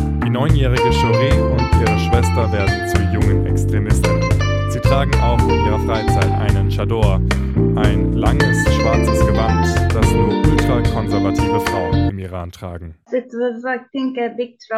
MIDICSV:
0, 0, Header, 1, 6, 480
1, 0, Start_track
1, 0, Tempo, 544465
1, 1155, Time_signature, 4, 2, 24, 8
1, 10665, End_track
2, 0, Start_track
2, 0, Title_t, "Clean electric guitar"
2, 0, Program_c, 0, 27
2, 673, Note_on_c, 0, 70, 89
2, 827, Note_off_c, 0, 70, 0
2, 838, Note_on_c, 0, 70, 91
2, 985, Note_off_c, 0, 70, 0
2, 1001, Note_on_c, 0, 72, 105
2, 1395, Note_off_c, 0, 72, 0
2, 1399, Note_on_c, 0, 69, 93
2, 1637, Note_off_c, 0, 69, 0
2, 1640, Note_on_c, 0, 67, 85
2, 1936, Note_off_c, 0, 67, 0
2, 1966, Note_on_c, 0, 69, 82
2, 2128, Note_off_c, 0, 69, 0
2, 2128, Note_on_c, 0, 67, 86
2, 2282, Note_off_c, 0, 67, 0
2, 2293, Note_on_c, 0, 67, 64
2, 2355, Note_off_c, 0, 67, 0
2, 2361, Note_on_c, 0, 65, 74
2, 2805, Note_off_c, 0, 65, 0
2, 3559, Note_on_c, 0, 72, 89
2, 3710, Note_off_c, 0, 72, 0
2, 3720, Note_on_c, 0, 72, 91
2, 3764, Note_off_c, 0, 72, 0
2, 3885, Note_on_c, 0, 74, 101
2, 4281, Note_off_c, 0, 74, 0
2, 4284, Note_on_c, 0, 72, 98
2, 4348, Note_off_c, 0, 72, 0
2, 4531, Note_on_c, 0, 69, 95
2, 4840, Note_off_c, 0, 69, 0
2, 4844, Note_on_c, 0, 70, 87
2, 5004, Note_off_c, 0, 70, 0
2, 5004, Note_on_c, 0, 69, 96
2, 5244, Note_on_c, 0, 67, 80
2, 5247, Note_off_c, 0, 69, 0
2, 5687, Note_off_c, 0, 67, 0
2, 7408, Note_on_c, 0, 69, 88
2, 7626, Note_off_c, 0, 69, 0
2, 7635, Note_on_c, 0, 72, 94
2, 7743, Note_off_c, 0, 72, 0
2, 7753, Note_on_c, 0, 72, 87
2, 7874, Note_off_c, 0, 72, 0
2, 7874, Note_on_c, 0, 74, 109
2, 7997, Note_off_c, 0, 74, 0
2, 8000, Note_on_c, 0, 72, 99
2, 8241, Note_on_c, 0, 67, 85
2, 8246, Note_off_c, 0, 72, 0
2, 8362, Note_off_c, 0, 67, 0
2, 8363, Note_on_c, 0, 69, 93
2, 8483, Note_off_c, 0, 69, 0
2, 8488, Note_on_c, 0, 65, 74
2, 8705, Note_off_c, 0, 65, 0
2, 8847, Note_on_c, 0, 55, 88
2, 8852, Note_on_c, 0, 70, 71
2, 9086, Note_on_c, 0, 62, 61
2, 9318, Note_on_c, 0, 65, 63
2, 9553, Note_off_c, 0, 62, 0
2, 9564, Note_on_c, 0, 62, 63
2, 9793, Note_off_c, 0, 65, 0
2, 9797, Note_on_c, 0, 65, 62
2, 10029, Note_off_c, 0, 70, 0
2, 10039, Note_on_c, 0, 70, 67
2, 10269, Note_off_c, 0, 65, 0
2, 10272, Note_on_c, 0, 65, 63
2, 10505, Note_off_c, 0, 62, 0
2, 10516, Note_on_c, 0, 62, 60
2, 10665, Note_off_c, 0, 55, 0
2, 10665, Note_off_c, 0, 62, 0
2, 10665, Note_off_c, 0, 65, 0
2, 10665, Note_off_c, 0, 70, 0
2, 10665, End_track
3, 0, Start_track
3, 0, Title_t, "Reed electric piano"
3, 0, Program_c, 1, 4
3, 0, Control_c, 1, 64, 127
3, 0, Note_on_c, 1, 60, 58
3, 0, Note_on_c, 1, 62, 55
3, 0, Note_on_c, 1, 64, 56
3, 0, Note_on_c, 1, 69, 60
3, 1106, Note_off_c, 1, 60, 0
3, 1113, Note_off_c, 1, 62, 0
3, 1121, Note_off_c, 1, 64, 0
3, 1128, Note_off_c, 1, 69, 0
3, 1128, Note_on_c, 1, 60, 63
3, 1143, Note_on_c, 1, 64, 54
3, 1155, Note_on_c, 1, 65, 51
3, 1168, Control_c, 1, 64, 0
3, 1172, Note_on_c, 1, 69, 68
3, 1307, Control_c, 1, 64, 127
3, 2788, Note_off_c, 1, 60, 0
3, 2796, Note_off_c, 1, 64, 0
3, 2802, Note_off_c, 1, 65, 0
3, 2806, Note_on_c, 1, 60, 65
3, 2811, Note_off_c, 1, 69, 0
3, 2821, Note_on_c, 1, 62, 60
3, 2835, Note_on_c, 1, 65, 62
3, 2849, Control_c, 1, 64, 0
3, 2852, Note_on_c, 1, 69, 74
3, 3010, Control_c, 1, 64, 127
3, 4707, Note_off_c, 1, 60, 0
3, 4714, Note_off_c, 1, 62, 0
3, 4721, Note_off_c, 1, 65, 0
3, 4725, Note_on_c, 1, 58, 69
3, 4729, Note_off_c, 1, 69, 0
3, 4739, Note_on_c, 1, 62, 59
3, 4754, Note_on_c, 1, 64, 64
3, 4768, Control_c, 1, 64, 0
3, 4771, Note_on_c, 1, 67, 74
3, 4903, Control_c, 1, 64, 127
3, 6626, Note_off_c, 1, 58, 0
3, 6633, Note_off_c, 1, 62, 0
3, 6640, Note_off_c, 1, 64, 0
3, 6649, Note_off_c, 1, 67, 0
3, 6660, Note_on_c, 1, 58, 60
3, 6666, Note_on_c, 1, 62, 56
3, 6675, Note_on_c, 1, 64, 57
3, 6681, Note_on_c, 1, 67, 66
3, 6885, Note_on_c, 1, 60, 72
3, 6888, Note_off_c, 1, 62, 0
3, 6899, Note_on_c, 1, 62, 65
3, 6907, Note_off_c, 1, 64, 0
3, 6908, Note_off_c, 1, 58, 0
3, 6918, Note_on_c, 1, 64, 64
3, 6919, Note_off_c, 1, 67, 0
3, 6929, Control_c, 1, 64, 0
3, 6930, Note_on_c, 1, 69, 80
3, 7101, Control_c, 1, 64, 127
3, 7841, Note_off_c, 1, 60, 0
3, 7848, Note_off_c, 1, 62, 0
3, 7851, Note_on_c, 1, 60, 61
3, 7853, Note_off_c, 1, 64, 0
3, 7863, Note_on_c, 1, 64, 58
3, 7864, Note_off_c, 1, 69, 0
3, 7879, Note_on_c, 1, 65, 62
3, 7888, Control_c, 1, 64, 0
3, 7894, Note_on_c, 1, 69, 70
3, 8024, Control_c, 1, 64, 127
3, 8804, Note_off_c, 1, 60, 0
3, 8810, Note_off_c, 1, 64, 0
3, 8812, Note_on_c, 1, 58, 72
3, 8818, Note_off_c, 1, 65, 0
3, 8826, Note_off_c, 1, 69, 0
3, 8829, Note_on_c, 1, 62, 67
3, 8842, Note_on_c, 1, 65, 68
3, 8849, Control_c, 1, 64, 0
3, 8858, Note_on_c, 1, 69, 75
3, 9003, Control_c, 1, 64, 127
3, 10665, Note_off_c, 1, 58, 0
3, 10665, Note_off_c, 1, 62, 0
3, 10665, Note_off_c, 1, 65, 0
3, 10665, Note_off_c, 1, 69, 0
3, 10665, End_track
4, 0, Start_track
4, 0, Title_t, "Picked electric bass"
4, 0, Program_c, 2, 34
4, 0, Note_on_c, 2, 38, 85
4, 192, Note_off_c, 2, 38, 0
4, 192, Note_on_c, 2, 46, 87
4, 385, Note_off_c, 2, 46, 0
4, 434, Note_on_c, 2, 34, 85
4, 626, Note_off_c, 2, 34, 0
4, 791, Note_on_c, 2, 38, 75
4, 888, Note_off_c, 2, 38, 0
4, 917, Note_on_c, 2, 46, 90
4, 1108, Note_off_c, 2, 46, 0
4, 1154, Note_on_c, 2, 38, 99
4, 1443, Note_off_c, 2, 38, 0
4, 1522, Note_on_c, 2, 40, 84
4, 1615, Note_off_c, 2, 40, 0
4, 1643, Note_on_c, 2, 40, 91
4, 1832, Note_off_c, 2, 40, 0
4, 1880, Note_on_c, 2, 41, 86
4, 2356, Note_off_c, 2, 41, 0
4, 2356, Note_on_c, 2, 43, 95
4, 2548, Note_off_c, 2, 43, 0
4, 2593, Note_on_c, 2, 41, 81
4, 2786, Note_off_c, 2, 41, 0
4, 2837, Note_on_c, 2, 31, 94
4, 3029, Note_off_c, 2, 31, 0
4, 3074, Note_on_c, 2, 31, 95
4, 3363, Note_off_c, 2, 31, 0
4, 3443, Note_on_c, 2, 36, 88
4, 3536, Note_off_c, 2, 36, 0
4, 3553, Note_on_c, 2, 33, 86
4, 3747, Note_off_c, 2, 33, 0
4, 3797, Note_on_c, 2, 31, 85
4, 4181, Note_off_c, 2, 31, 0
4, 4275, Note_on_c, 2, 34, 97
4, 4468, Note_off_c, 2, 34, 0
4, 4516, Note_on_c, 2, 36, 85
4, 4708, Note_off_c, 2, 36, 0
4, 4752, Note_on_c, 2, 28, 93
4, 5234, Note_off_c, 2, 28, 0
4, 5357, Note_on_c, 2, 28, 86
4, 5453, Note_off_c, 2, 28, 0
4, 5471, Note_on_c, 2, 31, 88
4, 5665, Note_off_c, 2, 31, 0
4, 5722, Note_on_c, 2, 31, 84
4, 6104, Note_off_c, 2, 31, 0
4, 6194, Note_on_c, 2, 34, 90
4, 6436, Note_off_c, 2, 34, 0
4, 6436, Note_on_c, 2, 36, 85
4, 6628, Note_off_c, 2, 36, 0
4, 6671, Note_on_c, 2, 33, 85
4, 6865, Note_off_c, 2, 33, 0
4, 6913, Note_on_c, 2, 34, 109
4, 7203, Note_off_c, 2, 34, 0
4, 7280, Note_on_c, 2, 34, 90
4, 7375, Note_off_c, 2, 34, 0
4, 7393, Note_on_c, 2, 33, 97
4, 7587, Note_off_c, 2, 33, 0
4, 7639, Note_on_c, 2, 38, 85
4, 7830, Note_off_c, 2, 38, 0
4, 7874, Note_on_c, 2, 38, 100
4, 8067, Note_off_c, 2, 38, 0
4, 8114, Note_on_c, 2, 36, 89
4, 8307, Note_off_c, 2, 36, 0
4, 8358, Note_on_c, 2, 40, 85
4, 8550, Note_off_c, 2, 40, 0
4, 8599, Note_on_c, 2, 29, 88
4, 8790, Note_off_c, 2, 29, 0
4, 8837, Note_on_c, 2, 31, 90
4, 9029, Note_off_c, 2, 31, 0
4, 9205, Note_on_c, 2, 31, 94
4, 10484, Note_off_c, 2, 31, 0
4, 10512, Note_on_c, 2, 29, 83
4, 10665, Note_off_c, 2, 29, 0
4, 10665, End_track
5, 0, Start_track
5, 0, Title_t, "Cajon"
5, 192, Note_on_c, 9, 38, 44
5, 280, Note_off_c, 9, 38, 0
5, 433, Note_on_c, 9, 36, 80
5, 522, Note_off_c, 9, 36, 0
5, 681, Note_on_c, 9, 38, 102
5, 769, Note_off_c, 9, 38, 0
5, 914, Note_on_c, 9, 38, 42
5, 1002, Note_off_c, 9, 38, 0
5, 1154, Note_on_c, 9, 36, 111
5, 1242, Note_off_c, 9, 36, 0
5, 1401, Note_on_c, 9, 38, 37
5, 1490, Note_off_c, 9, 38, 0
5, 1521, Note_on_c, 9, 36, 89
5, 1609, Note_off_c, 9, 36, 0
5, 1645, Note_on_c, 9, 38, 98
5, 1733, Note_off_c, 9, 38, 0
5, 1879, Note_on_c, 9, 36, 89
5, 1880, Note_on_c, 9, 38, 34
5, 1967, Note_off_c, 9, 36, 0
5, 1968, Note_off_c, 9, 38, 0
5, 2115, Note_on_c, 9, 38, 48
5, 2203, Note_off_c, 9, 38, 0
5, 2355, Note_on_c, 9, 36, 83
5, 2443, Note_off_c, 9, 36, 0
5, 2603, Note_on_c, 9, 38, 116
5, 2691, Note_off_c, 9, 38, 0
5, 2835, Note_on_c, 9, 36, 101
5, 2923, Note_off_c, 9, 36, 0
5, 3073, Note_on_c, 9, 38, 51
5, 3161, Note_off_c, 9, 38, 0
5, 3317, Note_on_c, 9, 38, 35
5, 3405, Note_off_c, 9, 38, 0
5, 3440, Note_on_c, 9, 36, 90
5, 3528, Note_off_c, 9, 36, 0
5, 3565, Note_on_c, 9, 38, 107
5, 3653, Note_off_c, 9, 38, 0
5, 3797, Note_on_c, 9, 36, 99
5, 3800, Note_on_c, 9, 38, 35
5, 3886, Note_off_c, 9, 36, 0
5, 3888, Note_off_c, 9, 38, 0
5, 4031, Note_on_c, 9, 38, 45
5, 4119, Note_off_c, 9, 38, 0
5, 4273, Note_on_c, 9, 36, 81
5, 4361, Note_off_c, 9, 36, 0
5, 4520, Note_on_c, 9, 38, 105
5, 4608, Note_off_c, 9, 38, 0
5, 4751, Note_on_c, 9, 36, 106
5, 4840, Note_off_c, 9, 36, 0
5, 4990, Note_on_c, 9, 38, 47
5, 5078, Note_off_c, 9, 38, 0
5, 5232, Note_on_c, 9, 38, 40
5, 5320, Note_off_c, 9, 38, 0
5, 5359, Note_on_c, 9, 36, 90
5, 5447, Note_off_c, 9, 36, 0
5, 5481, Note_on_c, 9, 38, 113
5, 5570, Note_off_c, 9, 38, 0
5, 5720, Note_on_c, 9, 36, 102
5, 5726, Note_on_c, 9, 38, 35
5, 5808, Note_off_c, 9, 36, 0
5, 5814, Note_off_c, 9, 38, 0
5, 5954, Note_on_c, 9, 38, 44
5, 6042, Note_off_c, 9, 38, 0
5, 6193, Note_on_c, 9, 36, 83
5, 6282, Note_off_c, 9, 36, 0
5, 6444, Note_on_c, 9, 38, 114
5, 6532, Note_off_c, 9, 38, 0
5, 6675, Note_on_c, 9, 38, 41
5, 6763, Note_off_c, 9, 38, 0
5, 6913, Note_on_c, 9, 36, 109
5, 7001, Note_off_c, 9, 36, 0
5, 7158, Note_on_c, 9, 38, 41
5, 7247, Note_off_c, 9, 38, 0
5, 7281, Note_on_c, 9, 36, 92
5, 7369, Note_off_c, 9, 36, 0
5, 7406, Note_on_c, 9, 38, 115
5, 7494, Note_off_c, 9, 38, 0
5, 7640, Note_on_c, 9, 36, 98
5, 7729, Note_off_c, 9, 36, 0
5, 7872, Note_on_c, 9, 38, 45
5, 7960, Note_off_c, 9, 38, 0
5, 8116, Note_on_c, 9, 36, 89
5, 8204, Note_off_c, 9, 36, 0
5, 8360, Note_on_c, 9, 38, 49
5, 8448, Note_off_c, 9, 38, 0
5, 8610, Note_on_c, 9, 38, 94
5, 8698, Note_off_c, 9, 38, 0
5, 8728, Note_on_c, 9, 38, 83
5, 8816, Note_off_c, 9, 38, 0
5, 8838, Note_on_c, 9, 36, 112
5, 8926, Note_off_c, 9, 36, 0
5, 9083, Note_on_c, 9, 38, 38
5, 9171, Note_off_c, 9, 38, 0
5, 9205, Note_on_c, 9, 36, 89
5, 9293, Note_off_c, 9, 36, 0
5, 9331, Note_on_c, 9, 38, 112
5, 9419, Note_off_c, 9, 38, 0
5, 9564, Note_on_c, 9, 36, 99
5, 9570, Note_on_c, 9, 38, 36
5, 9653, Note_off_c, 9, 36, 0
5, 9658, Note_off_c, 9, 38, 0
5, 9797, Note_on_c, 9, 38, 48
5, 9885, Note_off_c, 9, 38, 0
5, 10037, Note_on_c, 9, 36, 86
5, 10125, Note_off_c, 9, 36, 0
5, 10285, Note_on_c, 9, 38, 114
5, 10373, Note_off_c, 9, 38, 0
5, 10510, Note_on_c, 9, 38, 42
5, 10598, Note_off_c, 9, 38, 0
5, 10665, End_track
6, 0, Start_track
6, 0, Title_t, "Muted picked electric bass strokes"
6, 672, Note_on_c, 9, 29, 45
6, 760, Note_off_c, 9, 29, 0
6, 10665, End_track
0, 0, End_of_file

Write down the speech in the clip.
Die neunjährige Shoré und ihre Schwester werden zu jungen Extremistinnen. Sie tragen auch in ihrer Freizeit einen Chador, ein langes schwarzes Gewand, das nur ultrakonservative Frauen im Iran tragen.